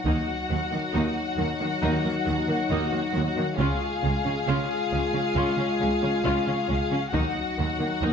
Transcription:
0.04 D#2 D#3 F#3 A#3 D#4 F#4 F#5, taiko
0.49 D#2 D#3 F#3 A#3
0.71 D#3 A#3
0.93 D#2 D#3 A#3 D#4
1.38 D#2 D#3 F#3 A#3
1.60 D#3 A#3
1.82 D#2 D#3 A#3 D#4
2.04 D#3 A#3
2.25 D#2 D#3 F#3 A#3
2.48 D#3 A#3
2.69 D#2 D#3 A#3 D#4
2.91 D#3 A#3
3.13 D#2 D#3 F#3 A#3
3.36 D#3 A#3
3.57 C#2 C#3 G#3 C#4 F4 G#4 F5
4.03 C#2 C#3 G#3 C#4
4.25 C#3 C#4
4.46 C#2 C#3 C#4 F4
4.91 C#2 C#3 G#3 C#4
5.13 C#3 C#4
5.34 C#2 C#3 C#4 F4
5.57 C#3 C#4
5.80 C#2 C#3 G#3 C#4
6.01 C#3 C#4
6.23 C#2 C#3 C#4 F4
6.45 C#3 C#4
6.68 C#2 C#3 G#3 C#4
6.90 C#3 C#4
7.13 D#2 D#3 F#3 A#3 D#4 F#4 F#5, taiko
7.58 D#2 D#3 F#3 A#3
7.79 D#3 A#3
8.02 D#2 D#3 A#3 D#4

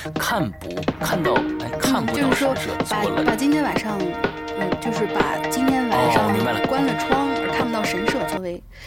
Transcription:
0.05 D#1 D#3, closed hi-hat, cabasa
0.16 D#3, kick, closed hi-hat, cabasa
0.29 C#2, closed hi-hat, cabasa, claves
0.40 D#3
0.64 closed hi-hat
0.71 closed hi-hat
0.77 D#3, closed hi-hat
0.83 closed hi-hat
0.88 D#4, kick, closed hi-hat, impact, cabasa
1.01 D#3, closed hi-hat, low conga, cabasa, low woodblock
1.12 D#3, closed hi-hat, low conga, cabasa
1.17 A#4
1.25 F#4, snare, cabasa, claves
1.36 D#3 D#4, kick, cross-stick, snare, closed hi-hat, cabasa
1.49 closed hi-hat, cabasa
1.60 D#1, closed hi-hat, cabasa
1.73 C#2 D#3, closed hi-hat, cabasa
1.84 D#3, kick, closed hi-hat, cabasa
1.96 F5, closed hi-hat, cabasa
2.08 D#2 D#3, snare, closed hi-hat, cabasa, claves, low woodblock
2.21 D#1, snare, low conga, cabasa
2.32 kick, cross-stick, snare, closed hi-hat, cabasa
2.45 D#3, closed hi-hat, cabasa, low woodblock
2.56 D#1 D#3, closed hi-hat, cabasa
2.69 closed hi-hat, cabasa
2.80 D#3, kick, closed hi-hat, cabasa
2.93 closed hi-hat, low conga, cabasa, claves, low woodblock
3.04 closed hi-hat, low conga, cabasa
3.17 D#3 D#4, snare, cabasa
3.27 D#3, kick, cross-stick, snare, closed hi-hat, cabasa, low woodblock
3.41 closed hi-hat, cabasa
3.52 D#1 D#3, closed hi-hat, cabasa
3.65 C#2, closed hi-hat, cabasa
3.76 kick, closed hi-hat, cabasa, claves
3.88 D#1 D#3, closed hi-hat, cabasa
4.00 D#3, closed hi-hat, cabasa
4.13 C#2, cabasa
4.23 D#3, kick, cross-stick, snare, closed hi-hat, cabasa
4.37 D#1, closed hi-hat, cabasa
4.48 closed hi-hat, cabasa
4.61 D#3, snare, closed hi-hat, cabasa, claves
4.72 D#3, kick, closed hi-hat, cabasa
4.85 closed hi-hat, low conga, cabasa, low woodblock
4.96 D#3, closed hi-hat, low conga, cabasa
5.09 snare, cabasa
5.20 kick, cross-stick, snare, closed hi-hat, cabasa
5.33 D#3, closed hi-hat, cabasa
5.43 D#1 D#3, closed hi-hat, cabasa, claves
5.57 C#2, closed hi-hat, cabasa
5.68 D#3, kick, closed hi-hat, cabasa
5.81 closed hi-hat, cabasa
5.92 D#2, snare, closed hi-hat, cabasa, low woodblock
6.05 D#1 D#3, snare, low conga, cabasa
6.16 D#3, kick, cross-stick, snare, closed hi-hat, cabasa
6.29 closed hi-hat, cabasa, claves, low woodblock
6.40 D#1 D#3, closed hi-hat, cabasa
6.53 closed hi-hat, cabasa
6.64 kick, closed hi-hat, cabasa
6.77 D#3, closed hi-hat, low conga, cabasa, low woodblock
6.88 D#3, closed hi-hat, low conga, cabasa
7.00 snare, closed hi-hat, cabasa
7.12 D#3, kick, cross-stick, snare, closed hi-hat, cabasa, claves, low woodblock
7.25 closed hi-hat, cabasa
7.36 D#1, closed hi-hat, cabasa
7.49 C#2 D#3, closed hi-hat, cabasa
7.60 D#3, kick, closed hi-hat, cabasa
7.73 D#1, closed hi-hat, cabasa
7.84 D#3, kick, closed hi-hat, cabasa
7.97 C#2, cabasa, claves
8.08 kick, cross-stick, snare, closed hi-hat, cabasa
8.21 D#1 D#3, closed hi-hat, cabasa
8.32 D#3, closed hi-hat, cabasa

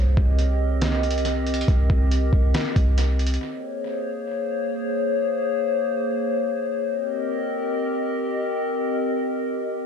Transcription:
Already playing: C2 C4 G4 A#4 D#5
0.17 C2, kick
0.39 closed hi-hat
0.82 snare, closed hi-hat
1.03 closed hi-hat
1.11 closed hi-hat
1.18 closed hi-hat
1.25 closed hi-hat
1.47 closed hi-hat
1.54 closed hi-hat
1.61 closed hi-hat
1.68 C2, kick, closed hi-hat
1.90 C2, kick
2.11 closed hi-hat
2.33 C2, kick
2.54 snare, closed hi-hat
2.76 C2, kick, closed hi-hat
2.98 closed hi-hat
3.19 closed hi-hat
3.27 closed hi-hat
3.34 closed hi-hat
3.41 A#3 G#4 C5 C#5
6.86 C4 G4 A#4 D#5

